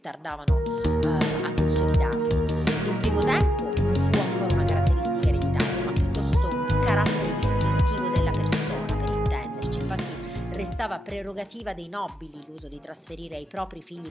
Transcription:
0.48 A#2 D#3 F#3 D#4 A#4, kick, closed hi-hat
0.66 A#3, closed hi-hat
0.85 D#2 D#3, closed hi-hat
1.03 D#2 D#4, closed hi-hat
1.21 D#3, snare, closed hi-hat
1.40 F#4, closed hi-hat
1.58 D#2 D#3 A#4, closed hi-hat
1.76 D#2 A#4, closed hi-hat
1.94 D#3, kick, closed hi-hat
2.13 A#3, closed hi-hat
2.31 D#2 D#3, kick, closed hi-hat
2.49 D#2 D#4, closed hi-hat
2.67 D#3, snare, closed hi-hat
2.85 F#4, closed hi-hat
3.04 D#2 D#3 G#4, closed hi-hat
3.22 D#2 A#4, closed hi-hat
3.40 C#3 C#4, kick, closed hi-hat
3.59 A#3, closed hi-hat
3.77 F#1 C#3, closed hi-hat
3.95 F#1 C#4, closed hi-hat
4.13 C#3 F4, snare, closed hi-hat
4.32 F#4, closed hi-hat
4.50 F#1 C#3, closed hi-hat
4.68 F#1 A#4, closed hi-hat
4.87 C#3, kick, closed hi-hat
5.05 A#3, closed hi-hat
5.23 F#1 C#3, kick, closed hi-hat
5.42 F#1 C#4, closed hi-hat
5.60 C#3, snare, closed hi-hat
5.78 F#4, closed hi-hat
5.96 F#1 C#3, kick, closed hi-hat
6.15 C#2 A#4, closed hi-hat
6.33 B2 D#3 G#3 D#4 G#4 B4, kick, closed hi-hat
6.51 B3, closed hi-hat
6.70 G#1 D#3, closed hi-hat
6.88 G#1 D#4, closed hi-hat
7.06 D#3, snare, closed hi-hat
7.24 G#4, closed hi-hat
7.43 G#1 D#3 B4, closed hi-hat
7.61 G#1 B4, closed hi-hat
7.79 D#3, kick, closed hi-hat
7.98 B3, closed hi-hat
8.16 G#1 D#3, kick, closed hi-hat
8.34 G#1 D#4, closed hi-hat
8.53 D#3, snare, closed hi-hat
8.71 G#4, closed hi-hat
8.89 G#1 D#3 G#4, closed hi-hat
9.07 G#1 B4, closed hi-hat
9.26 A#2 C#3 F3 C#4 F4, kick, closed hi-hat
9.44 A#3, closed hi-hat
9.62 A#1 C#3, closed hi-hat
9.81 A#1 C#4, closed hi-hat
9.99 C#3 F4, snare, closed hi-hat
10.17 F4, closed hi-hat
10.36 A#1 C#3, closed hi-hat
10.54 A#1 A#4, closed hi-hat
10.72 C#3, kick, closed hi-hat
10.90 A#3, closed hi-hat
11.09 A#1 C#3, kick, closed hi-hat
11.27 A#1 C#4, closed hi-hat
11.45 C#3, snare, closed hi-hat
11.64 F4, closed hi-hat
11.82 A#1 C#3, kick, closed hi-hat
12.00 F2 A#4, closed hi-hat

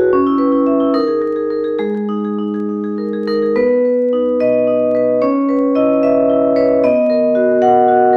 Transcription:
Already playing: E4 G#4 B4 C#5
0.00 F#4
0.13 C#4
0.26 E4
0.38 B4
0.52 E4
0.66 E5
0.80 E4
0.94 D#4 A#4
1.07 G#4
1.22 A#4
1.36 G#4
1.50 A#4
1.64 G#4
1.79 G#3 G#4
1.95 G#4
2.09 D#4
2.24 G#4
2.39 D#4
2.54 G#4
2.69 D#4
2.84 G#4
2.98 A#4
3.13 G#4
3.28 D#4 A#4
3.42 G#4
3.56 B3 B4
3.85 B4
4.13 D#4
4.40 B4 D#5
4.67 D#4
4.95 B4
5.22 C#4 C#5
5.49 B4
5.75 E4 D#5
6.03 B4 E5
6.30 E4
6.56 B4 C#5
6.84 B3 D#5
7.10 A#4
7.35 F#4
7.62 A#4 F#5
7.88 F#4
8.13 A#4

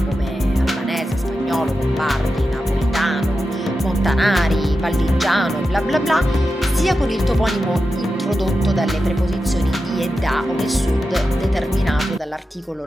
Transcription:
0.00 E4
0.11 C2 C3 F3 G3 A#3, kick, cabasa
0.27 muted conga, low conga
0.40 G1 C4, high conga, cabasa
0.55 C2, muted conga, cabasa
0.68 clap, low conga, cabasa
0.83 A#3, high conga
0.97 cabasa
1.12 kick, low conga, cabasa
1.25 G4, cabasa
1.40 C4
1.53 muted conga, low conga, cabasa
1.68 G1, low conga, cabasa
1.81 C2 G4, cabasa
1.97 low conga
2.10 G1 C4, clap, cabasa
2.25 C5, high conga, cabasa
2.38 C2 G4, kick, low conga, cabasa
2.53 muted conga
2.65 G1, high conga, cabasa
2.82 C2 A#3, kick, muted conga, low conga, cabasa
2.94 G3, clap, cabasa
3.10 F4
3.23 E4, kick, low conga, cabasa
3.38 E4, high conga, cabasa
3.52 cabasa
3.66 C4, low conga
3.79 G3, kick, high conga, cabasa
3.95 G1 G3, cabasa
4.08 C2 G4, low conga, cabasa
4.23 G4, low conga
4.36 G1 E4, clap, cabasa
4.51 G4, high conga, low conga, cabasa
4.64 C#2 C#3 C5, kick, low conga, cabasa
4.79 muted conga
4.93 G#1 C4, high conga, cabasa
5.08 C#2, muted conga, low conga, cabasa
5.21 clap, cabasa
5.36 A#3, high conga
5.50 low conga, cabasa
5.64 kick, cabasa
5.78 G4, cabasa
5.93 C#4, low conga
6.06 muted conga, cabasa
6.21 G#1, low conga, cabasa
6.34 C#2 G4, low conga, cabasa
6.62 G#1 C4, clap, cabasa
6.78 C5, high conga, low conga, cabasa
6.90 C#2 G4, kick, cabasa
7.05 muted conga
7.19 G#1, high conga, low conga, cabasa
7.34 C#2 A#3, kick, muted conga, cabasa
7.47 G3, clap, cabasa
7.62 F4, low conga
7.75 E4, kick, cabasa
7.91 E4, high conga, cabasa
8.04 low conga, cabasa
8.19 C#4
8.32 G4, kick, high conga, cabasa
8.48 G#1 G3, low conga, cabasa
8.61 C#2 G3, cabasa
8.76 F4, low conga
8.89 G#1 E4, clap, low conga, cabasa
9.04 E4, high conga, cabasa
9.17 C2 C3 G3 A#3, kick, cabasa
9.33 muted conga, low conga
9.46 G1 C4, high conga, cabasa
9.61 C2, muted conga, cabasa
9.74 clap, low conga, cabasa
9.89 A#3, high conga
10.03 cabasa
10.18 kick, low conga, cabasa
10.31 G4, cabasa
10.46 C4
10.59 muted conga, low conga, cabasa
10.74 G1, low conga, cabasa
10.87 C2 G4, cabasa
11.02 low conga
11.15 G1 C4, clap, cabasa
11.31 C5, high conga, cabasa
11.43 C2 G4, kick, low conga, cabasa
11.59 muted conga
11.72 G1, high conga, cabasa
11.87 C2 A#3, kick, muted conga, low conga, cabasa
12.00 G3, clap, cabasa

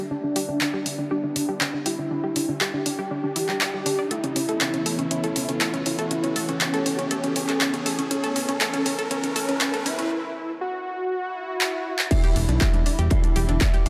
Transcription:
Already playing: D4 G4 E5, riser
0.11 D4
0.24 D4
0.36 G4, open hi-hat
0.49 D4
0.61 D4, clap
0.74 G4
0.86 D4, open hi-hat
0.99 D4
1.11 D4 G4
1.24 D4
1.36 D4, open hi-hat
1.49 G4
1.61 D4, clap
1.74 D4
1.86 E4 G4, open hi-hat
1.99 D4
2.11 D4
2.24 G4
2.36 D4, open hi-hat
2.49 D4
2.61 G4, clap
2.74 D4
2.86 D4, open hi-hat
2.99 G4
3.11 D4
3.24 D4
3.36 E4, open hi-hat
3.49 G4, clap
3.61 D5, clap
3.74 G4
3.86 D4, open hi-hat
3.99 D5
4.11 E3 B3 E4 A4 C#5, closed hi-hat
4.24 C#4, closed hi-hat
4.36 C#4, open hi-hat
4.49 A4, closed hi-hat
4.61 C#4, clap, closed hi-hat
4.74 C#4, closed hi-hat
4.86 A4, open hi-hat
4.99 C#4, closed hi-hat
5.11 C#4 E4, closed hi-hat
5.24 A4, closed hi-hat
5.36 C#4, open hi-hat
5.49 C#4, closed hi-hat
5.61 A4, clap, closed hi-hat
5.74 C#4, closed hi-hat
5.86 C#4 E4, open hi-hat
5.99 A4, closed hi-hat
6.11 C#4, closed hi-hat
6.24 C#4, closed hi-hat
6.36 A4, open hi-hat
6.49 C#4, closed hi-hat
6.61 C#4, clap, closed hi-hat
6.74 A4, closed hi-hat
6.86 C#4, open hi-hat
6.99 C#4, closed hi-hat
7.11 A4, closed hi-hat
7.24 C#4, closed hi-hat
7.36 C#4, open hi-hat
7.49 A4, clap, closed hi-hat
7.61 C#4, clap, closed hi-hat
7.74 C#4, closed hi-hat
7.86 A4, open hi-hat
7.99 C#4, closed hi-hat
8.11 C#4, closed hi-hat
8.24 A4, closed hi-hat
8.36 C#4, open hi-hat
8.49 C#4, closed hi-hat
8.61 A4, clap, closed hi-hat
8.74 C#4, closed hi-hat
8.86 C#4, open hi-hat
8.99 A4, closed hi-hat
9.11 C#4, closed hi-hat
9.24 C#4, closed hi-hat
9.36 A4, open hi-hat
9.49 C#4, closed hi-hat
9.61 C#4, clap, closed hi-hat
9.74 A4, closed hi-hat
9.86 C#4 E4, open hi-hat
9.99 C#4, closed hi-hat
10.61 F#4
11.11 swell
11.61 clap
11.99 clap
12.11 G3 D4 E4 D5 E5, kick, closed hi-hat, crash, ride
12.24 G4, closed hi-hat
12.36 E1 D4, open hi-hat, ride
12.49 B1 D4, snare, closed hi-hat
12.61 G4, kick, snare, clap, closed hi-hat, ride
12.74 E1 D4, closed hi-hat
12.86 D4, open hi-hat, ride
12.99 E1 G4, closed hi-hat
13.10 D4 E4 E5, kick, closed hi-hat, ride
13.24 D4, closed hi-hat
13.36 E1 G4, open hi-hat, ride
13.49 E1 D4, closed hi-hat, ride
13.61 D4, kick, snare, clap, closed hi-hat, ride
13.73 G4, closed hi-hat, ride
13.86 E1 D4 E4 E5, open hi-hat

